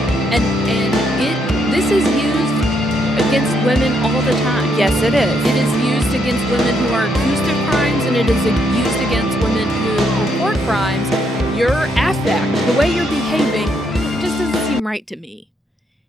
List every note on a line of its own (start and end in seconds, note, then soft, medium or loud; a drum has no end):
0.00 0.13 C2 loud
0.00 0.35 C3 medium
0.00 0.36 E3 medium
0.00 0.66 E3 medium
0.00 0.36 G3 loud
0.00 0.37 C4 loud
0.00 0.65 C4 medium
0.00 0.37 E4 loud
0.08 1.51 G4 medium
0.08 0.96 E5 medium
0.08 kick medium
0.08 crash medium
0.36 0.82 G2 medium
0.36 1.48 C3 medium
0.36 1.48 E3 medium
0.36 1.49 G3 medium
0.36 1.49 C4 medium
0.36 2.63 D4 medium
0.36 1.50 E4 medium
0.36 kick loud
0.36 crash medium
0.65 1.21 C4 medium
0.65 crash medium
0.92 1.17 C2 loud
0.92 1.51 E3 medium
0.92 1.20 A5 loud
0.92 snare loud
0.92 crash loud
1.21 1.45 C3 medium
1.21 1.51 C4 medium
1.21 1.51 G5 loud
1.21 crash medium
1.48 2.38 D2 loud
1.48 2.61 D3 medium
1.48 2.92 F3 medium
1.48 2.63 A3 loud
1.48 2.63 D4 loud
1.48 2.64 F4 loud
1.48 1.77 F5 loud
1.48 kick loud
1.48 crash medium
1.77 2.07 A3 medium
1.77 2.04 E5 loud
1.77 snare soft
1.77 crash medium
2.04 2.91 A3 medium
2.04 2.61 D5 loud
2.04 snare loud
2.04 crash medium
2.34 3.76 A4 medium
2.34 crash medium
2.61 3.08 A1 medium
2.61 3.74 D3 medium
2.61 3.74 A3 medium
2.61 3.77 D4 medium
2.61 4.89 D4 medium
2.61 3.75 F4 medium
2.61 3.20 F5 loud
2.61 kick loud
2.61 crash medium
2.91 3.47 A3 medium
2.91 crash medium
3.18 3.42 D2 loud
3.18 3.76 F3 medium
3.18 3.45 A5 loud
3.18 snare loud
3.18 crash medium
3.46 3.70 D3 medium
3.46 4.04 A3 medium
3.46 3.76 G5 loud
3.46 crash medium
3.74 4.64 D2 loud
3.74 4.87 D3 loud
3.74 5.18 F3 medium
3.74 4.88 A3 loud
3.74 4.89 D4 loud
3.74 4.88 F4 loud
3.74 4.02 F5 loud
3.74 kick loud
3.74 crash medium
4.03 4.32 A3 medium
4.03 4.31 E5 loud
4.03 crash medium
4.18 snare soft
4.31 5.16 A3 medium
4.31 4.86 D5 medium
4.31 snare loud
4.31 crash medium
4.60 6.02 A4 medium
4.60 crash medium
4.86 5.33 A1 loud
4.86 6.00 D3 medium
4.86 6.00 A3 medium
4.86 6.05 D4 medium
4.86 6.04 D4 medium
4.86 5.46 F5 loud
4.86 kick loud
4.86 crash medium
4.91 6.01 F4 medium
5.17 5.72 A3 medium
5.17 crash medium
5.44 5.68 D2 loud
5.44 6.02 F3 medium
5.44 5.74 C5 medium
5.44 snare loud
5.44 crash medium
5.72 5.96 D3 loud
5.72 6.02 A3 medium
5.72 6.00 D5 medium
5.72 crash medium
6.01 6.91 C2 loud
6.01 7.14 C3 medium
6.01 7.71 E3 medium
6.01 7.15 E3 loud
6.01 7.15 G3 loud
6.01 7.16 C4 loud
6.01 7.16 E4 loud
6.01 6.86 E5 loud
6.01 kick loud
6.01 crash medium
6.31 6.59 C4 medium
6.31 crash medium
6.46 snare soft
6.59 7.44 C4 medium
6.59 snare loud
6.59 crash loud
6.86 9.12 G4 medium
6.86 7.14 D5 medium
6.86 crash medium
7.14 7.60 G2 loud
7.14 8.26 C3 medium
7.14 8.28 E3 medium
7.14 8.28 G3 medium
7.14 8.28 C4 medium
7.14 8.57 D4 medium
7.14 8.29 E4 medium
7.14 7.73 D5 medium
7.14 kick loud
7.14 crash medium
7.44 7.99 C4 medium
7.44 crash medium
7.71 7.94 C2 loud
7.71 8.27 E3 medium
7.71 7.98 C5 medium
7.71 snare loud
7.71 crash medium
8.00 8.22 C3 medium
8.00 8.55 C4 medium
8.00 8.28 E5 medium
8.00 crash medium
8.27 9.17 C2 loud
8.27 9.39 C3 medium
8.27 9.70 E3 medium
8.27 9.40 E3 loud
8.27 9.40 G3 loud
8.27 9.40 C4 loud
8.27 9.40 E4 loud
8.27 8.86 D5 medium
8.27 kick loud
8.27 crash medium
8.56 8.84 C4 medium
8.56 kick medium
8.56 crash medium
8.72 snare soft
8.84 9.68 C4 medium
8.84 9.14 C5 medium
8.84 snare loud
8.84 crash medium
9.12 10.55 G4 medium
9.12 10.22 D5 medium
9.12 kick medium
9.12 crash medium
9.40 9.86 G2 loud
9.40 10.53 C3 medium
9.40 10.53 E3 medium
9.40 10.53 G3 medium
9.40 10.54 C4 medium
9.40 10.54 D4 medium
9.40 10.54 E4 medium
9.40 kick loud
9.40 crash medium
9.69 10.25 C4 medium
9.69 crash medium
9.98 10.21 C2 loud
9.98 10.54 E3 medium
9.98 snare loud
9.98 crash loud
10.26 10.49 C3 medium
10.26 10.55 C4 medium
10.26 crash medium
10.55 11.10 C3 medium
10.55 11.44 C3 loud
10.55 10.82 E3 medium
10.55 10.82 G3 medium
10.55 10.83 C4 loud
10.55 10.83 E4 medium
10.55 10.84 G4 medium
10.55 kick loud
10.55 open hi-hat medium
10.83 12.24 E3 medium
10.83 11.11 G3 medium
10.83 10.98 C4 medium
10.83 10.97 E4 medium
10.83 10.96 G4 medium
10.97 11.12 G3 medium
10.97 11.11 C4 medium
10.97 11.12 E4 medium
10.97 11.12 G4 medium
11.11 11.54 C3 medium
11.11 11.39 G3 medium
11.11 11.68 C4 medium
11.11 11.27 C4 loud
11.11 11.26 E4 loud
11.11 11.25 G4 medium
11.11 snare loud
11.11 open hi-hat medium
11.26 11.40 C4 medium
11.26 11.39 E4 medium
11.26 11.40 G4 medium
11.40 11.83 C3 medium
11.40 11.55 G3 medium
11.40 11.54 C4 medium
11.40 12.82 G4 medium
11.40 muted overdriven electric guitar stroke soft
11.40 kick medium
11.55 muted distorted electric guitar stroke medium
11.68 12.13 C3 loud
11.68 12.54 C4 medium
11.68 kick medium
11.68 open hi-hat medium
11.81 11.97 G3 medium
11.81 11.95 C4 medium
11.81 11.95 E4 medium
11.81 11.96 G4 medium
11.95 12.23 C3 medium
11.95 12.23 G3 medium
11.95 12.24 C4 medium
11.95 12.83 D4 medium
11.95 12.24 E4 medium
11.95 12.25 G4 medium
11.95 kick medium
12.10 muted distorted electric guitar stroke soft
12.24 12.70 G2 medium
12.24 12.67 C3 medium
12.24 12.82 E3 medium
12.24 12.53 G3 medium
12.24 12.39 C4 loud
12.24 12.38 E4 medium
12.24 12.37 G4 loud
12.24 snare medium
12.38 12.52 G3 medium
12.38 12.54 C4 medium
12.38 12.55 E4 medium
12.38 12.55 G4 medium
12.52 12.79 C3 medium
12.52 12.81 G3 medium
12.52 12.83 C4 medium
12.52 12.70 C4 medium
12.52 snare medium
12.56 12.69 E4 medium
12.56 12.68 G4 medium
12.68 12.82 C4 medium
12.68 12.82 E4 medium
12.68 12.81 G4 medium
12.68 snare medium
12.79 13.04 D2 medium
12.79 14.80 D3 medium
12.79 13.39 F3 medium
12.79 14.80 A3 medium
12.79 14.80 D4 medium
12.79 13.09 F5 loud
12.79 kick loud
12.79 crash medium
13.09 13.77 D2 medium
13.09 13.39 D5 medium
13.09 open hi-hat medium
13.35 13.67 C5 medium
13.35 snare loud
13.35 open hi-hat medium
13.40 14.80 F3 medium
13.64 13.92 D5 medium
13.64 kick medium
13.64 open hi-hat soft
13.68 14.80 D4 medium
13.92 14.80 D2 loud
13.92 14.52 A3 medium
13.92 14.76 F5 medium
13.92 kick loud
13.92 open hi-hat medium
14.25 14.80 A4 medium
14.25 open hi-hat medium
14.53 14.80 A3 medium
14.53 snare loud
14.53 open hi-hat medium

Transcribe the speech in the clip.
and and it this is used against women all the time. Yes, it is. It is used against women who are accused of crimes and it is used against women who report crimes. Your affect, the way you're behaving, mm, it just doesn't seem right to me.